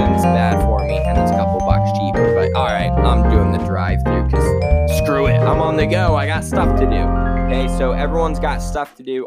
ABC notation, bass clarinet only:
X:1
M:4/4
L:1/8
Q:"Swing" 1/4=219
K:Fdor
V:1 name="Bass clarinet" clef=bass
A, F,2 G,2 D, E, F, | F, G,2 G,4 B,,- | B,, C, E, F,4- F,- | F,6 z B,, |
C, D,2 E,4- E,- | E,6 z2 | F,8- | F,8 |]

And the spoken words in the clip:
and it's bad for me and it's a couple bucks cheaper. But all right, I'm doing the drive through because screw it. I'm on the go. I got stuff to do. Okay. So everyone's got stuff to do.